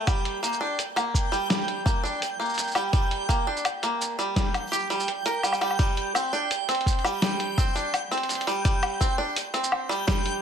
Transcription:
Already playing: G5 G6
0.07 G3, kick, closed hi-hat, low woodblock, shaker
0.25 closed hi-hat
0.43 A#3, shaker
0.53 shaker
0.61 D4
0.79 closed hi-hat, shaker
0.96 A#3, closed hi-hat, low woodblock, shaker
1.14 kick, shaker
1.32 G3, shaker
1.50 G3, snare, closed hi-hat, shaker
1.68 closed hi-hat
1.86 A#3, kick, shaker
2.04 D4, shaker
2.22 closed hi-hat, shaker
2.40 A#3, shaker
2.45 shaker
2.49 shaker
2.54 shaker
2.58 closed hi-hat, shaker
2.63 shaker
2.67 shaker
2.71 closed hi-hat, low woodblock, shaker
2.75 G3, shaker
2.93 G3, kick, closed hi-hat, shaker
3.11 closed hi-hat
3.29 A#3, kick, shaker
3.47 D4
3.57 shaker
3.65 closed hi-hat, low woodblock, shaker
3.83 A#3, closed hi-hat, shaker
4.01 shaker
4.19 G3, shaker
4.36 G3, kick, snare, closed hi-hat, shaker
4.54 closed hi-hat, low woodblock, shaker
4.67 shaker
4.72 G4, shaker
4.90 G3, closed hi-hat, shaker
5.00 shaker
5.08 closed hi-hat
5.26 A#4, closed hi-hat, shaker
5.43 G3, low woodblock, shaker
5.53 low woodblock, shaker
5.61 G3, closed hi-hat, low woodblock
5.71 low woodblock
5.79 G3, kick, closed hi-hat, shaker
5.97 closed hi-hat
6.15 C4, low woodblock, shaker
6.33 D4, shaker
6.51 closed hi-hat, shaker
6.69 C4, closed hi-hat, shaker
6.75 closed hi-hat
6.81 closed hi-hat
6.86 kick, closed hi-hat, shaker
6.93 closed hi-hat
6.99 closed hi-hat
7.04 G3, low woodblock, shaker
7.22 G3, snare, closed hi-hat, shaker
7.40 closed hi-hat
7.58 C4, kick, shaker
7.75 D4, closed hi-hat, shaker
7.94 closed hi-hat, low woodblock, shaker
8.11 C4, closed hi-hat, shaker
8.18 closed hi-hat
8.23 closed hi-hat
8.29 closed hi-hat, shaker
8.35 closed hi-hat
8.41 closed hi-hat
8.47 G3, closed hi-hat, shaker
8.65 G3, kick, closed hi-hat, shaker
8.83 closed hi-hat, low woodblock
9.01 C4, kick, shaker
9.18 D4
9.36 closed hi-hat, shaker
9.54 C4, closed hi-hat, shaker
9.64 shaker
9.72 low woodblock
9.89 G3, shaker
10.07 G3, kick, snare, closed hi-hat, shaker
10.26 closed hi-hat

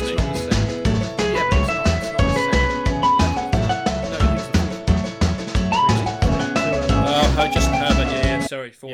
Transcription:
Already playing: G#4
0.01 B3 E4 G#4 B4, muted upright bass stroke, snare
0.18 C#2 C#3 E3 B3 E4 G#4 B4, kick, snare
0.34 E2 B3 E4 G#4 B4, snare
0.51 G#1 B3 E4 G#4 B4, snare, hi-hat pedal
0.68 B3 E4 G#4 B4, muted upright bass stroke, snare
0.85 A1 F#3 A3 E4 A4 C#5, kick, snare
0.94 snare
1.01 E4 A4 C#5, muted upright bass stroke, snare
1.17 C#2 F#3 E4 G#4 A4 C#5, snare, hi-hat pedal
1.34 F#1 E4 A4 B4 C#5, snare
1.51 C#2 F#3 A3 E4 A4 C#5, kick, snare
1.68 E4 A4 C#5 E5, snare
1.84 E2 F#3 E4 A4 C#5, snare, hi-hat pedal
2.02 E4 A4 C#5, muted upright bass stroke, snare
2.18 E1 C#3 E3 B3 C#4 G#4 C#5, kick, snare
2.27 snare
2.35 B3 C#4 G#4 B4 C#5, snare
2.52 B1 B3 C#4 G#4 B4 C#5, snare, hi-hat pedal
2.69 B3 C#4 G#4 C#5, muted upright bass stroke, snare
2.85 C#2 C#3 E3 B3 C#4 G#4 C#5, kick, snare
3.02 E2 B3 C#4 G#4 C#5 B5, snare
3.19 E2 B3 C#4 G#4 C#5 G#5, snare, hi-hat pedal
3.36 B3 C#4 G#4 C#5 F#5, muted upright bass stroke, snare
3.52 A1 F#3 A3 E4 A4 C#5 E5, kick, snare
3.61 snare
3.69 E4 A4 C#5 F#5, snare
3.86 C#2 F#3 E4 A4 C#5 E5, snare, hi-hat pedal
4.02 F#1 E4 A4 C#5, snare
4.12 snare
4.20 C#2 F#3 A3 E4 A4 C#5 E5, kick, snare
4.37 E4 A4 C#5, snare
4.53 E2 F#3 E4 A4 C#5, snare, hi-hat pedal
4.70 E4 A4 C#5, muted upright bass stroke, snare
4.87 E2 F#3 A3 E4 A4 C#5, kick, snare
4.96 snare
5.04 E4 A4 C#5, muted upright bass stroke, snare
5.21 E2 F#3 E4 A4 C#5, snare, hi-hat pedal
5.38 E4 A4 C#5, muted upright bass stroke, snare
5.47 snare
5.55 F#2 F#3 A3 E4 A4 C#5, kick, snare
5.72 A2 E4 A4 C#5 B5, snare
5.88 A2 F#3 E4 A4 C#5 G#5, snare, hi-hat pedal
6.05 E4 A4 C#5 F#5, muted upright bass stroke, snare
6.22 E1 C#3 E3 B3 C#4 G#4 C#5 E5, kick, snare
6.31 snare
6.38 B3 C#4 G#4 C#5 F#5, muted upright bass stroke, snare
6.55 G#1 B3 C#4 G#4 C#5 E5, snare, hi-hat pedal
6.72 C#2 B3 C#4 G#4 C#5, snare
6.81 snare
6.88 G#1 C#3 E3 B3 C#4 G#4 C#5 E5, kick, snare
7.06 B3 C#4 G#4 C#5, snare
7.22 B1 B3 C#4 G#4 C#5, snare, hi-hat pedal
7.39 B3 C#4 G#4 C#5 G5, muted upright bass stroke, snare
7.56 B1 C#3 E3 B3 C#4 G#4 C#5 E5, kick, snare
7.65 snare
7.73 B3 C#4 G#4 C#5 G5, snare
7.90 B1 B3 C#4 G#4 C#5 E5, snare, hi-hat pedal
8.06 B3 C#4 G#4 C#5 E5, muted upright bass stroke, snare
8.15 snare
8.23 C#2 C#3 E3 B3 C#4 G#4 C#5, kick, snare
8.40 E2 B3 C#4 G#4 C#5, snare

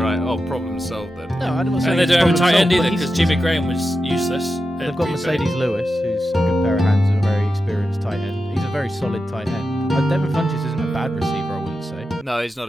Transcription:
Already playing: F2 F3 A3 C4 A4
0.38 C4
0.85 C4
1.30 C3
1.77 A3
2.23 F3 F4
2.71 A3 A4
3.16 F2 A3 C4 G4
3.63 A3
4.10 F4
5.02 A4
5.38 A#4
5.45 C5
6.34 F2 A#4
6.79 G2 A4
7.23 G3 G4
7.69 A#3
8.11 F4
8.56 G4
9.02 G3
9.46 C3 G4
9.90 D3 A#4
10.34 D#3 A4
10.78 A#3
11.21 G4
11.66 D#4
12.11 A#4

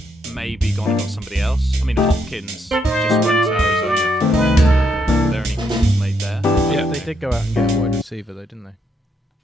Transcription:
Already playing: E2
0.24 closed hi-hat
0.36 G2
0.48 F2
0.61 G2, kick, open hi-hat
0.85 F3 A#3 D4
0.98 closed hi-hat
1.21 muted upright bass stroke, open hi-hat
1.35 C2, kick, open hi-hat
1.73 closed hi-hat
1.96 C3 F3 A3 D#4 G4, open hi-hat
2.10 F2, kick, open hi-hat
2.48 closed hi-hat
2.71 C4 A4, muted upright bass stroke
2.84 A2 D#4 C5, kick, open hi-hat
3.10 F3 A3 D#4 G4
3.22 F4 D5, closed hi-hat
3.46 A4 D#5
3.59 F#2, kick, open hi-hat
3.83 F#4 D5
3.96 closed hi-hat
4.20 D#3 A3 C4, open hi-hat
4.33 C2 D#4 B4, kick, open hi-hat
4.57 D#4, kick, ride
4.61 A4
4.93 C#2
5.07 C2 E3 A#3 D4, kick, open hi-hat
5.45 B1, closed hi-hat
5.57 snare
5.69 snare, open hi-hat
5.82 G2, kick, open hi-hat
6.20 closed hi-hat
6.43 E3 B3 D4 G4, open hi-hat
6.57 E2, kick, open hi-hat
6.94 closed hi-hat
7.31 A1, kick, open hi-hat
7.56 G3 C#4 F4
7.68 closed hi-hat
7.93 open hi-hat

